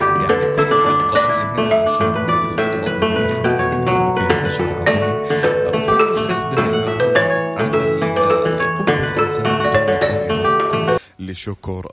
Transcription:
0.00 0.28 D3 medium
0.00 0.42 A3 medium
0.00 0.57 E4 medium
0.00 1.42 G4 medium
0.00 0.82 B4 medium
0.15 0.49 D2 medium
0.15 djembe slap soft
0.28 2.05 D3 medium
0.28 1.61 A4 medium
0.28 0.58 B4 medium
0.28 djembe slap soft
0.43 djembe slap soft
0.58 0.92 C#2 medium
0.58 1.29 E4 medium
0.58 1.17 A4 medium
0.71 0.86 D4 medium
0.71 djembe tone soft
0.84 1.15 D4 medium
0.84 djembe slap soft
0.84 djembe bass medium
1.00 1.35 D2 medium
1.00 djembe slap medium
1.15 1.86 D4 medium
1.15 2.15 B4 medium
1.15 1.68 D5 medium
1.29 2.86 E4 medium
1.42 1.89 D2 medium
1.42 djembe slap soft
1.58 3.01 A3 medium
1.58 djembe slap soft
1.58 djembe tone soft
1.71 2.82 E5 medium
1.86 3.54 D4 medium
2.00 2.35 A1 medium
2.00 2.57 A2 medium
2.00 djembe slap soft
2.00 djembe bass soft
2.14 2.86 B4 medium
2.14 djembe slap soft
2.28 3.39 D5 medium
2.28 djembe slap soft
2.28 djembe tone medium
2.44 2.78 A1 medium
2.44 djembe slap soft
2.58 3.20 A2 medium
2.58 3.61 E5 medium
2.73 djembe slap soft
2.86 3.09 F#1 medium
2.86 3.15 B4 medium
3.01 4.87 A3 medium
3.01 djembe tone soft
3.14 3.26 B1 medium
3.14 4.16 B4 medium
3.14 djembe slap soft
3.14 djembe bass soft
3.29 3.63 B1 medium
3.29 djembe slap soft
3.44 4.34 B2 medium
3.44 3.93 G5 medium
3.44 djembe slap soft
3.59 4.36 C#5 medium
3.72 4.18 B1 medium
3.87 4.34 F#3 medium
3.87 djembe slap soft
3.87 djembe tone soft
4.16 4.45 B4 medium
4.16 djembe slap soft
4.29 4.52 D2 medium
4.29 5.29 D3 medium
4.29 djembe slap medium
4.29 djembe bass medium
4.45 5.68 B4 medium
4.59 5.44 A4 medium
4.59 djembe tone medium
4.86 5.10 D2 medium
4.86 5.73 A3 medium
4.86 5.40 D5 medium
4.86 djembe slap medium
5.02 5.94 F#4 medium
5.30 5.65 D2 medium
5.30 6.64 D3 medium
5.30 djembe tone medium
5.43 6.76 A4 medium
5.43 6.03 B4 medium
5.43 djembe slap medium
5.43 djembe bass medium
5.73 5.96 C#2 medium
5.73 6.16 A3 medium
5.88 6.36 G4 medium
5.99 6.54 A4 medium
5.99 djembe slap medium
6.15 6.51 A1 medium
6.15 8.16 A3 medium
6.15 djembe tone soft
6.30 7.76 F#4 medium
6.57 6.82 A1 medium
6.57 7.58 A2 medium
6.57 7.03 A4 medium
6.57 djembe slap medium
6.57 djembe bass medium
6.73 7.69 F#5 medium
6.87 7.73 E5 medium
6.87 djembe tone medium
7.00 7.14 B4 medium
7.15 7.39 A1 medium
7.15 8.00 E3 medium
7.15 7.29 C#5 medium
7.15 7.75 C#5 medium
7.15 djembe slap medium
7.30 8.23 C#5 medium
7.59 7.94 A1 medium
7.59 8.93 A2 medium
7.59 djembe tone soft
7.73 8.18 A4 medium
7.73 8.76 E5 medium
7.73 djembe slap soft
7.73 djembe bass soft
8.02 8.25 F#1 medium
8.02 8.44 E3 medium
8.16 8.31 B4 medium
8.16 8.66 D5 medium
8.30 8.71 A4 medium
8.30 djembe slap medium
8.45 8.80 E2 medium
8.45 8.93 E3 medium
8.45 djembe tone soft
8.60 9.75 C#5 medium
8.87 9.11 D2 loud
8.87 9.87 D3 medium
8.87 djembe slap medium
8.87 djembe bass medium
9.03 10.26 B4 medium
9.16 10.01 A4 medium
9.16 9.69 A4 medium
9.16 djembe tone medium
9.45 9.68 D2 medium
9.45 10.29 A3 medium
9.45 9.59 F#4 medium
9.45 djembe slap medium
9.60 10.50 F#4 medium
9.64 9.72 D5 medium
9.75 10.04 C#5 loud
9.88 10.22 D2 medium
9.88 10.98 D3 medium
9.88 djembe tone soft
10.01 10.98 A4 medium
10.01 10.90 D5 loud
10.01 djembe slap medium
10.01 djembe bass soft
10.29 10.53 C#2 medium
10.29 10.72 A3 medium
10.44 10.93 G4 medium
10.60 djembe slap medium
10.73 10.98 A1 loud
10.73 10.98 A3 medium
10.73 djembe tone soft
10.87 10.98 F#4 medium
10.87 10.98 B4 medium

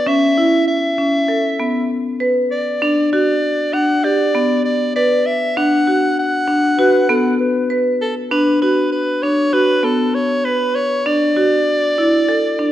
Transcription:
0.06 0.31 C#4 medium
0.06 0.67 E5 medium
0.37 0.87 E4 medium
0.68 1.86 E5 medium
0.98 1.23 C#4 soft
1.28 1.53 A4 medium
1.60 2.09 B3 medium
2.20 2.70 B4 medium
2.51 3.08 D5 medium
2.82 3.07 D4 medium
3.13 3.62 F#4 medium
3.13 3.75 D5 medium
3.74 3.98 D4 medium
3.74 4.06 F#5 medium
4.04 4.29 G4 medium
4.04 4.64 D5 medium
4.35 4.84 B3 medium
4.65 4.93 D5 medium
4.96 5.45 B4 medium
4.96 5.28 D5 medium
5.26 5.58 E5 medium
5.57 5.82 D4 medium
5.57 6.18 F#5 medium
5.87 6.37 F#4 soft
6.19 7.36 F#5 medium
6.48 6.73 D4 medium
6.79 7.03 F#4 medium
6.79 7.07 B4 medium
7.09 7.59 B3 medium
7.09 7.37 A4 medium
7.40 7.82 B4 medium
7.70 8.20 B4 medium
8.02 8.15 A4 medium
8.31 8.56 D4 medium
8.31 8.59 B4 medium
8.61 9.11 F#4 medium
8.61 8.90 B4 medium
8.92 9.24 B4 medium
9.22 9.48 D4 medium
9.22 9.55 C#5 medium
9.53 9.78 F#4 medium
9.53 9.86 B4 medium
9.83 10.33 B3 medium
9.83 10.16 A4 medium
10.14 10.46 C#5 medium
10.45 10.77 B4 medium
10.45 10.94 B4 medium
10.75 11.08 C#5 medium
11.06 11.31 D4 medium
11.06 12.71 D5 medium
11.36 11.86 F#4 medium
11.98 12.23 E4 medium
12.28 12.53 A4 medium
12.59 12.71 D4 medium

